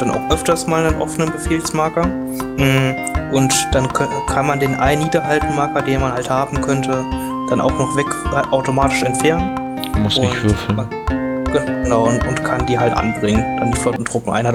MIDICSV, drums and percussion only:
0, 0, Header, 1, 2, 480
1, 0, Start_track
1, 0, Tempo, 377596
1, 2578, Time_signature, 12, 3, 24, 8
1, 17748, End_track
2, 0, Start_track
2, 0, Title_t, "Calabash"
2, 171, Note_on_c, 9, 38, 62
2, 298, Note_off_c, 9, 38, 0
2, 402, Note_on_c, 9, 36, 63
2, 402, Note_on_c, 9, 38, 20
2, 529, Note_off_c, 9, 36, 0
2, 529, Note_off_c, 9, 38, 0
2, 536, Note_on_c, 9, 38, 21
2, 656, Note_off_c, 9, 38, 0
2, 656, Note_on_c, 9, 38, 63
2, 783, Note_off_c, 9, 38, 0
2, 789, Note_on_c, 9, 38, 20
2, 916, Note_off_c, 9, 38, 0
2, 1018, Note_on_c, 9, 38, 20
2, 1135, Note_off_c, 9, 38, 0
2, 1135, Note_on_c, 9, 36, 69
2, 1135, Note_on_c, 9, 38, 70
2, 1262, Note_off_c, 9, 36, 0
2, 1262, Note_off_c, 9, 38, 0
2, 1618, Note_on_c, 9, 38, 66
2, 1745, Note_off_c, 9, 38, 0
2, 1847, Note_on_c, 9, 36, 64
2, 1847, Note_on_c, 9, 38, 20
2, 1974, Note_off_c, 9, 38, 0
2, 1974, Note_on_c, 9, 38, 20
2, 1975, Note_off_c, 9, 36, 0
2, 2099, Note_off_c, 9, 38, 0
2, 2099, Note_on_c, 9, 38, 64
2, 2223, Note_off_c, 9, 38, 0
2, 2223, Note_on_c, 9, 38, 21
2, 2350, Note_off_c, 9, 38, 0
2, 2355, Note_on_c, 9, 38, 18
2, 2482, Note_off_c, 9, 38, 0
2, 2587, Note_on_c, 9, 36, 63
2, 2587, Note_on_c, 9, 38, 63
2, 2706, Note_off_c, 9, 38, 0
2, 2706, Note_on_c, 9, 38, 19
2, 2714, Note_off_c, 9, 36, 0
2, 2823, Note_off_c, 9, 38, 0
2, 2823, Note_on_c, 9, 38, 19
2, 2950, Note_off_c, 9, 38, 0
2, 3052, Note_on_c, 9, 38, 64
2, 3180, Note_off_c, 9, 38, 0
2, 3288, Note_on_c, 9, 36, 57
2, 3415, Note_off_c, 9, 36, 0
2, 3530, Note_on_c, 9, 38, 62
2, 3657, Note_off_c, 9, 38, 0
2, 3885, Note_on_c, 9, 38, 21
2, 4001, Note_off_c, 9, 38, 0
2, 4001, Note_on_c, 9, 36, 67
2, 4001, Note_on_c, 9, 38, 64
2, 4129, Note_off_c, 9, 36, 0
2, 4129, Note_off_c, 9, 38, 0
2, 4476, Note_on_c, 9, 38, 63
2, 4603, Note_off_c, 9, 38, 0
2, 4725, Note_on_c, 9, 36, 63
2, 4852, Note_off_c, 9, 36, 0
2, 4960, Note_on_c, 9, 38, 62
2, 5087, Note_off_c, 9, 38, 0
2, 5087, Note_on_c, 9, 38, 20
2, 5214, Note_off_c, 9, 38, 0
2, 5317, Note_on_c, 9, 38, 20
2, 5438, Note_off_c, 9, 38, 0
2, 5438, Note_on_c, 9, 36, 59
2, 5438, Note_on_c, 9, 38, 63
2, 5559, Note_off_c, 9, 38, 0
2, 5559, Note_on_c, 9, 38, 19
2, 5565, Note_off_c, 9, 36, 0
2, 5681, Note_off_c, 9, 38, 0
2, 5681, Note_on_c, 9, 38, 18
2, 5808, Note_off_c, 9, 38, 0
2, 5924, Note_on_c, 9, 38, 58
2, 6051, Note_off_c, 9, 38, 0
2, 6162, Note_on_c, 9, 36, 54
2, 6290, Note_off_c, 9, 36, 0
2, 6396, Note_on_c, 9, 38, 56
2, 6523, Note_off_c, 9, 38, 0
2, 6760, Note_on_c, 9, 38, 19
2, 6883, Note_off_c, 9, 38, 0
2, 6883, Note_on_c, 9, 36, 60
2, 6883, Note_on_c, 9, 38, 62
2, 7010, Note_off_c, 9, 36, 0
2, 7010, Note_off_c, 9, 38, 0
2, 7366, Note_on_c, 9, 38, 58
2, 7494, Note_off_c, 9, 38, 0
2, 7603, Note_on_c, 9, 36, 59
2, 7730, Note_off_c, 9, 36, 0
2, 7845, Note_on_c, 9, 38, 58
2, 7973, Note_off_c, 9, 38, 0
2, 7975, Note_on_c, 9, 38, 20
2, 8102, Note_off_c, 9, 38, 0
2, 8209, Note_on_c, 9, 38, 19
2, 8334, Note_off_c, 9, 38, 0
2, 8334, Note_on_c, 9, 36, 58
2, 8334, Note_on_c, 9, 38, 58
2, 8452, Note_off_c, 9, 38, 0
2, 8452, Note_on_c, 9, 38, 19
2, 8461, Note_off_c, 9, 36, 0
2, 8579, Note_off_c, 9, 38, 0
2, 8580, Note_on_c, 9, 38, 17
2, 8707, Note_off_c, 9, 38, 0
2, 8810, Note_on_c, 9, 38, 61
2, 8937, Note_off_c, 9, 38, 0
2, 9042, Note_on_c, 9, 36, 58
2, 9170, Note_off_c, 9, 36, 0
2, 9649, Note_on_c, 9, 38, 19
2, 9774, Note_off_c, 9, 38, 0
2, 9774, Note_on_c, 9, 36, 60
2, 9774, Note_on_c, 9, 38, 60
2, 9901, Note_off_c, 9, 36, 0
2, 9901, Note_off_c, 9, 38, 0
2, 10498, Note_on_c, 9, 36, 59
2, 10625, Note_off_c, 9, 36, 0
2, 10728, Note_on_c, 9, 38, 58
2, 10855, Note_off_c, 9, 38, 0
2, 10864, Note_on_c, 9, 38, 19
2, 10991, Note_off_c, 9, 38, 0
2, 11099, Note_on_c, 9, 38, 18
2, 11214, Note_off_c, 9, 38, 0
2, 11214, Note_on_c, 9, 36, 61
2, 11214, Note_on_c, 9, 38, 57
2, 11329, Note_off_c, 9, 38, 0
2, 11329, Note_on_c, 9, 38, 19
2, 11342, Note_off_c, 9, 36, 0
2, 11456, Note_off_c, 9, 38, 0
2, 11462, Note_on_c, 9, 38, 19
2, 11589, Note_off_c, 9, 38, 0
2, 11695, Note_on_c, 9, 38, 58
2, 11823, Note_off_c, 9, 38, 0
2, 11927, Note_on_c, 9, 36, 54
2, 11927, Note_on_c, 9, 38, 17
2, 12054, Note_off_c, 9, 36, 0
2, 12054, Note_off_c, 9, 38, 0
2, 12055, Note_on_c, 9, 38, 19
2, 12163, Note_off_c, 9, 38, 0
2, 12163, Note_on_c, 9, 38, 57
2, 12286, Note_off_c, 9, 38, 0
2, 12286, Note_on_c, 9, 38, 19
2, 12413, Note_off_c, 9, 38, 0
2, 12517, Note_on_c, 9, 38, 18
2, 12634, Note_off_c, 9, 38, 0
2, 12634, Note_on_c, 9, 36, 61
2, 12634, Note_on_c, 9, 38, 59
2, 12761, Note_off_c, 9, 36, 0
2, 12761, Note_off_c, 9, 38, 0
2, 13116, Note_on_c, 9, 38, 58
2, 13243, Note_off_c, 9, 38, 0
2, 13358, Note_on_c, 9, 36, 58
2, 13485, Note_off_c, 9, 36, 0
2, 13596, Note_on_c, 9, 38, 56
2, 13723, Note_off_c, 9, 38, 0
2, 14078, Note_on_c, 9, 36, 64
2, 14078, Note_on_c, 9, 38, 61
2, 14205, Note_off_c, 9, 36, 0
2, 14205, Note_off_c, 9, 38, 0
2, 14450, Note_on_c, 9, 38, 20
2, 14568, Note_off_c, 9, 38, 0
2, 14568, Note_on_c, 9, 36, 64
2, 14568, Note_on_c, 9, 38, 63
2, 14695, Note_off_c, 9, 36, 0
2, 14695, Note_off_c, 9, 38, 0
2, 14931, Note_on_c, 9, 38, 19
2, 15042, Note_on_c, 9, 36, 64
2, 15058, Note_off_c, 9, 38, 0
2, 15168, Note_on_c, 9, 38, 18
2, 15169, Note_off_c, 9, 36, 0
2, 15295, Note_off_c, 9, 38, 0
2, 15408, Note_on_c, 9, 38, 19
2, 15524, Note_off_c, 9, 38, 0
2, 15524, Note_on_c, 9, 36, 61
2, 15524, Note_on_c, 9, 38, 66
2, 15648, Note_off_c, 9, 38, 0
2, 15648, Note_on_c, 9, 38, 18
2, 15651, Note_off_c, 9, 36, 0
2, 15775, Note_off_c, 9, 38, 0
2, 16014, Note_on_c, 9, 36, 59
2, 16014, Note_on_c, 9, 38, 66
2, 16141, Note_off_c, 9, 36, 0
2, 16141, Note_off_c, 9, 38, 0
2, 16493, Note_on_c, 9, 36, 64
2, 16493, Note_on_c, 9, 38, 65
2, 16621, Note_off_c, 9, 36, 0
2, 16621, Note_off_c, 9, 38, 0
2, 16852, Note_on_c, 9, 38, 20
2, 16972, Note_off_c, 9, 38, 0
2, 16972, Note_on_c, 9, 36, 65
2, 16972, Note_on_c, 9, 38, 62
2, 17099, Note_off_c, 9, 36, 0
2, 17099, Note_off_c, 9, 38, 0
2, 17341, Note_on_c, 9, 38, 20
2, 17452, Note_off_c, 9, 38, 0
2, 17452, Note_on_c, 9, 36, 65
2, 17452, Note_on_c, 9, 38, 66
2, 17580, Note_off_c, 9, 36, 0
2, 17580, Note_off_c, 9, 38, 0
2, 17748, End_track
0, 0, End_of_file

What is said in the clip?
dann auch öfters mal einen offenen Befehlsmarker. Und dann kann man den einen Niederhaltenmarker, den man halt haben könnte, dann auch noch weg äh, automatisch entfernen. Muss nicht würfeln. Man, genau, und, und kann die halt anbringen, dann die Flottentruppeneinheit,